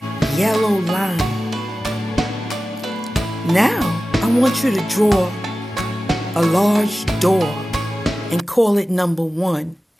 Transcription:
Already playing: upright bass A2, steel-string acoustic guitar E3 A3 C#4 G#4, string section E3 C#4 G#4, five-string banjo E4 G#4 C#5
0.20 steel-string acoustic guitar A2 E3 A3 C#4 G#4, upright bass A2, five-string banjo E5, kick, snare, clap, ride
0.41 tambourine
0.54 steel-string acoustic guitar E3 A3 C#4 G#4, five-string banjo C#5, clap, ride, tambourine
0.71 clap
0.86 steel-string acoustic guitar A3 C#4 G#4, five-string banjo G#4, clap, ride
1.19 steel-string acoustic guitar A2 D3 A3 B3 F#4, upright bass A2, string section F#3 B3 D4, five-string banjo F#4, kick, clap, ride, tambourine
1.52 steel-string acoustic guitar A3 B3 F#4, five-string banjo B4, ride
1.69 tambourine
1.84 upright bass A2, steel-string acoustic guitar D3 A3 B3 F#4, five-string banjo D5, clap, ride, tambourine
2.17 upright bass A2, steel-string acoustic guitar A2 D3 A3 B3 F#4, five-string banjo F#5, snare, ride
2.50 steel-string acoustic guitar D3 A3 B3 F#4, five-string banjo D5, clap, ride, tambourine
2.82 steel-string acoustic guitar A3 B3 F#4, five-string banjo B4, ride
3.15 steel-string acoustic guitar A2 E3 A3 C#4 E4, upright bass A2, string section E3 A3, five-string banjo E4, kick, clap, ride, tambourine
3.19 string section C#4
3.48 steel-string acoustic guitar A3 C#4 E4, five-string banjo A4, ride
3.66 tambourine
3.80 upright bass A2, steel-string acoustic guitar E3 A3 C#4 E4, five-string banjo C#5, ride, tambourine
4.13 upright bass A2, steel-string acoustic guitar A2 E3 A3 C#4 E4, five-string banjo E5, kick, snare, ride
4.45 steel-string acoustic guitar E3 A3 C#4 E4, five-string banjo C#5, clap, ride, tambourine
4.78 steel-string acoustic guitar A3 C#4 E4, five-string banjo A4, ride
5.11 steel-string acoustic guitar A2 F#3 A3 C#4 F#4, upright bass A2, string section F#3, five-string banjo F#4, kick, clap, ride, tambourine
5.44 steel-string acoustic guitar A3 C#4 F#4, five-string banjo A4, ride
5.62 tambourine
5.76 upright bass A2, steel-string acoustic guitar F#3 A3 C#4 F#4, five-string banjo C#5, clap, ride, tambourine
6.09 upright bass A2, steel-string acoustic guitar A2 F#3 A3 C#4 F#4, five-string banjo F#5, snare, ride
6.42 steel-string acoustic guitar F#3 A3 C#4 F#4, five-string banjo C#5, clap, ride, tambourine
6.75 steel-string acoustic guitar A3 C#4 F#4, five-string banjo A4, ride
7.07 steel-string acoustic guitar A2 E3 A3 C#4 G#4, upright bass A2, string section E3 C#4 G#4, five-string banjo E4, kick, clap, ride, tambourine
7.26 clap
7.41 steel-string acoustic guitar A3 C#4 G#4, five-string banjo G#4, ride, tambourine
7.57 tambourine
7.73 upright bass A2, steel-string acoustic guitar E3 A3 C#4 G#4, five-string banjo C#5, clap, ride, tambourine
8.06 upright bass A2, steel-string acoustic guitar A2 E3 A3 C#4 G#4, five-string banjo E5, kick, snare, ride
8.23 tambourine

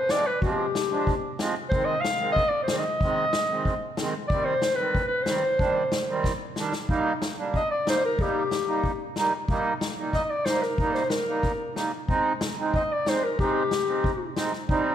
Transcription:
Already playing: clarinet C5
0.09 accordion F3 G#3 C4, clarinet D5, snare
0.27 clarinet B4
0.42 accordion F3 G#3 C4, clarinet G4, kick
0.75 snare
0.90 accordion F3 G#3 D4
1.07 kick
1.38 accordion F3 G#3 C4, snare
1.69 accordion D#3 G#3 C4, clarinet C5, kick
1.85 clarinet D#5
2.01 clarinet F5
2.05 snare
2.18 accordion D#3 G#3 C4
2.32 clarinet D#5
2.36 kick
2.48 clarinet D5
2.63 clarinet C5
2.68 accordion D#3 G#3 C4, snare
2.78 clarinet D#5
3.01 accordion D#3 G#3 C4, kick
3.33 snare
3.50 accordion D#3 G#3 C4
3.65 kick
3.97 accordion D#3 G#3 C4, snare
4.28 accordion D#3 G3 C4, clarinet D5, kick
4.45 clarinet C5
4.62 snare
4.76 accordion D#3 G3 C4, clarinet B4
4.95 kick
5.07 clarinet B4
5.23 clarinet C5, snare
5.27 accordion D#3 G3 C4
5.58 accordion D#3 G3 D4, kick
5.92 snare
6.08 accordion D#3 G3 C4
6.24 kick, snare
6.56 accordion D#3 G3 D4, snare
6.73 snare
6.88 accordion G3 A#3 D#4, kick
7.22 snare
7.37 accordion G3 A#3 D4
7.54 clarinet D#5, kick
7.71 clarinet D5
7.86 accordion G3 A#3 D#4, clarinet C5, snare
8.05 clarinet A#4
8.19 accordion G3 A#3 D#4, clarinet G4, kick
8.51 snare
8.67 accordion G3 A#3 D#4
8.84 kick
9.16 accordion G3 A#3 D#4, snare
9.48 accordion G3 A#3 D#4, kick
9.81 snare
9.98 accordion G3 A#3 D#4
10.13 clarinet D#5, kick, snare
10.23 clarinet D#5
10.30 clarinet D5
10.45 accordion G3 A#3 D#4, clarinet C5, snare
10.62 clarinet A#4, snare
10.78 accordion G3 A#3 D#4, kick
10.94 clarinet C5, snare
11.10 clarinet A#4, snare
11.28 accordion G3 A#3 D#4
11.43 kick, snare
11.75 accordion G3 A#3 D#4, snare
12.08 accordion G#3 C4 D#4, kick
12.41 snare
12.58 accordion G#3 C4 D#4
12.74 clarinet D#5, kick
12.92 clarinet D5
13.06 accordion G#3 C4 D#4, clarinet C5, snare
13.24 clarinet A#4
13.39 accordion G#3 C4 D#4, clarinet G4, kick
13.71 snare
13.86 accordion G#3 C4 D#4
14.04 kick
14.35 accordion G#3 C4 D#4, snare
14.53 snare
14.68 accordion G3 C4 D#4, kick

